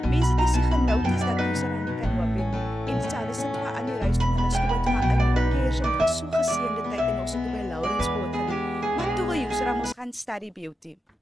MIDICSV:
0, 0, Header, 1, 4, 480
1, 0, Start_track
1, 0, Key_signature, 4, "major"
1, 0, Tempo, 497925
1, 32, Time_signature, 4, 2, 24, 8
1, 9567, End_track
2, 0, Start_track
2, 0, Title_t, "Resonator guitar played with a steel bar"
2, 0, Program_c, 0, 25
2, 207, Note_on_c, 0, 83, 99
2, 355, Note_off_c, 0, 83, 0
2, 369, Note_on_c, 0, 82, 88
2, 514, Note_off_c, 0, 82, 0
2, 518, Note_on_c, 0, 81, 96
2, 670, Note_off_c, 0, 81, 0
2, 687, Note_on_c, 0, 83, 90
2, 835, Note_off_c, 0, 83, 0
2, 847, Note_on_c, 0, 81, 86
2, 995, Note_off_c, 0, 81, 0
2, 1008, Note_on_c, 0, 79, 104
2, 1156, Note_off_c, 0, 79, 0
2, 1166, Note_on_c, 0, 74, 90
2, 1315, Note_off_c, 0, 74, 0
2, 1335, Note_on_c, 0, 71, 102
2, 2254, Note_off_c, 0, 71, 0
2, 4050, Note_on_c, 0, 83, 108
2, 4194, Note_off_c, 0, 83, 0
2, 4224, Note_on_c, 0, 83, 86
2, 4361, Note_off_c, 0, 83, 0
2, 4382, Note_on_c, 0, 79, 96
2, 4520, Note_off_c, 0, 79, 0
2, 4522, Note_on_c, 0, 83, 83
2, 4669, Note_off_c, 0, 83, 0
2, 4689, Note_on_c, 0, 79, 100
2, 4830, Note_off_c, 0, 79, 0
2, 4842, Note_on_c, 0, 79, 101
2, 4989, Note_off_c, 0, 79, 0
2, 5009, Note_on_c, 0, 74, 91
2, 5152, Note_off_c, 0, 74, 0
2, 5168, Note_on_c, 0, 71, 105
2, 5627, Note_on_c, 0, 74, 107
2, 5777, Note_off_c, 0, 71, 0
2, 5781, Note_on_c, 0, 76, 103
2, 5788, Note_off_c, 0, 74, 0
2, 5869, Note_off_c, 0, 76, 0
2, 6098, Note_on_c, 0, 76, 92
2, 6243, Note_on_c, 0, 74, 89
2, 6264, Note_off_c, 0, 76, 0
2, 6729, Note_on_c, 0, 76, 95
2, 6748, Note_off_c, 0, 74, 0
2, 7547, Note_off_c, 0, 76, 0
2, 7551, Note_on_c, 0, 74, 99
2, 7709, Note_on_c, 0, 71, 92
2, 7711, Note_off_c, 0, 74, 0
2, 8008, Note_off_c, 0, 71, 0
2, 8033, Note_on_c, 0, 68, 78
2, 8192, Note_off_c, 0, 68, 0
2, 8198, Note_on_c, 0, 67, 85
2, 8502, Note_off_c, 0, 67, 0
2, 8506, Note_on_c, 0, 68, 77
2, 8655, Note_off_c, 0, 68, 0
2, 8667, Note_on_c, 0, 68, 84
2, 9148, Note_off_c, 0, 68, 0
2, 9160, Note_on_c, 0, 68, 84
2, 9483, Note_on_c, 0, 71, 90
2, 9488, Note_off_c, 0, 68, 0
2, 9567, Note_off_c, 0, 71, 0
2, 9567, End_track
3, 0, Start_track
3, 0, Title_t, "Steel-string acoustic guitar"
3, 0, Program_c, 1, 25
3, 32, Note_on_c, 1, 47, 86
3, 362, Note_on_c, 1, 63, 59
3, 509, Note_off_c, 1, 47, 0
3, 520, Note_on_c, 1, 47, 75
3, 524, Note_on_c, 1, 59, 58
3, 834, Note_off_c, 1, 63, 0
3, 846, Note_on_c, 1, 63, 64
3, 992, Note_off_c, 1, 47, 0
3, 999, Note_off_c, 1, 59, 0
3, 1004, Note_on_c, 1, 47, 76
3, 1009, Note_on_c, 1, 59, 67
3, 1321, Note_off_c, 1, 63, 0
3, 1336, Note_on_c, 1, 63, 64
3, 1478, Note_off_c, 1, 47, 0
3, 1482, Note_on_c, 1, 49, 69
3, 1798, Note_off_c, 1, 49, 0
3, 1802, Note_on_c, 1, 47, 71
3, 1941, Note_off_c, 1, 59, 0
3, 1943, Note_off_c, 1, 63, 0
3, 1955, Note_off_c, 1, 47, 0
3, 1961, Note_on_c, 1, 45, 83
3, 2295, Note_on_c, 1, 61, 58
3, 2423, Note_off_c, 1, 45, 0
3, 2435, Note_on_c, 1, 45, 74
3, 2445, Note_on_c, 1, 57, 60
3, 2753, Note_off_c, 1, 61, 0
3, 2764, Note_on_c, 1, 61, 67
3, 2910, Note_off_c, 1, 45, 0
3, 2917, Note_off_c, 1, 57, 0
3, 2922, Note_on_c, 1, 45, 88
3, 2931, Note_on_c, 1, 57, 71
3, 3238, Note_off_c, 1, 61, 0
3, 3259, Note_on_c, 1, 61, 68
3, 3395, Note_off_c, 1, 45, 0
3, 3412, Note_on_c, 1, 45, 77
3, 3722, Note_off_c, 1, 57, 0
3, 3734, Note_on_c, 1, 57, 62
3, 3860, Note_off_c, 1, 57, 0
3, 3862, Note_off_c, 1, 61, 0
3, 3879, Note_off_c, 1, 45, 0
3, 3884, Note_on_c, 1, 40, 88
3, 4214, Note_on_c, 1, 59, 57
3, 4348, Note_off_c, 1, 40, 0
3, 4360, Note_on_c, 1, 40, 77
3, 4370, Note_on_c, 1, 56, 61
3, 4681, Note_off_c, 1, 59, 0
3, 4691, Note_on_c, 1, 59, 70
3, 4818, Note_off_c, 1, 56, 0
3, 4832, Note_off_c, 1, 40, 0
3, 4834, Note_on_c, 1, 47, 85
3, 5159, Note_off_c, 1, 59, 0
3, 5167, Note_on_c, 1, 63, 68
3, 5308, Note_off_c, 1, 47, 0
3, 5312, Note_on_c, 1, 49, 62
3, 5632, Note_off_c, 1, 49, 0
3, 5633, Note_on_c, 1, 51, 74
3, 5775, Note_off_c, 1, 63, 0
3, 5786, Note_on_c, 1, 40, 73
3, 5787, Note_off_c, 1, 51, 0
3, 6124, Note_on_c, 1, 59, 54
3, 6267, Note_off_c, 1, 40, 0
3, 6271, Note_on_c, 1, 40, 69
3, 6277, Note_on_c, 1, 56, 54
3, 6593, Note_off_c, 1, 59, 0
3, 6596, Note_on_c, 1, 59, 60
3, 6734, Note_off_c, 1, 40, 0
3, 6738, Note_on_c, 1, 40, 77
3, 6740, Note_off_c, 1, 56, 0
3, 6744, Note_on_c, 1, 56, 58
3, 7063, Note_off_c, 1, 59, 0
3, 7067, Note_on_c, 1, 59, 65
3, 7209, Note_off_c, 1, 40, 0
3, 7212, Note_on_c, 1, 40, 71
3, 7551, Note_off_c, 1, 56, 0
3, 7555, Note_on_c, 1, 56, 60
3, 7699, Note_off_c, 1, 40, 0
3, 7703, Note_on_c, 1, 40, 76
3, 8025, Note_off_c, 1, 59, 0
3, 8029, Note_on_c, 1, 59, 58
3, 8166, Note_off_c, 1, 40, 0
3, 8170, Note_on_c, 1, 40, 74
3, 8174, Note_off_c, 1, 56, 0
3, 8178, Note_on_c, 1, 56, 60
3, 8501, Note_off_c, 1, 59, 0
3, 8505, Note_on_c, 1, 59, 58
3, 8655, Note_off_c, 1, 40, 0
3, 8659, Note_on_c, 1, 40, 82
3, 8662, Note_off_c, 1, 56, 0
3, 8666, Note_on_c, 1, 56, 68
3, 8990, Note_off_c, 1, 59, 0
3, 8994, Note_on_c, 1, 59, 62
3, 9146, Note_off_c, 1, 40, 0
3, 9150, Note_on_c, 1, 40, 72
3, 9476, Note_off_c, 1, 56, 0
3, 9480, Note_on_c, 1, 56, 59
3, 9567, Note_off_c, 1, 40, 0
3, 9567, Note_off_c, 1, 56, 0
3, 9567, Note_off_c, 1, 59, 0
3, 9567, End_track
4, 0, Start_track
4, 0, Title_t, "Upright bass"
4, 0, Program_c, 2, 32
4, 35, Note_on_c, 2, 35, 115
4, 994, Note_off_c, 2, 35, 0
4, 994, Note_on_c, 2, 42, 103
4, 1843, Note_off_c, 2, 42, 0
4, 1957, Note_on_c, 2, 33, 107
4, 2912, Note_off_c, 2, 33, 0
4, 2912, Note_on_c, 2, 40, 111
4, 3759, Note_off_c, 2, 40, 0
4, 3871, Note_on_c, 2, 28, 112
4, 4827, Note_off_c, 2, 28, 0
4, 4827, Note_on_c, 2, 35, 110
4, 5676, Note_off_c, 2, 35, 0
4, 5781, Note_on_c, 2, 40, 109
4, 6735, Note_off_c, 2, 40, 0
4, 6735, Note_on_c, 2, 35, 106
4, 7590, Note_off_c, 2, 35, 0
4, 7703, Note_on_c, 2, 40, 110
4, 8666, Note_off_c, 2, 40, 0
4, 8666, Note_on_c, 2, 35, 94
4, 9520, Note_off_c, 2, 35, 0
4, 9567, End_track
0, 0, End_of_file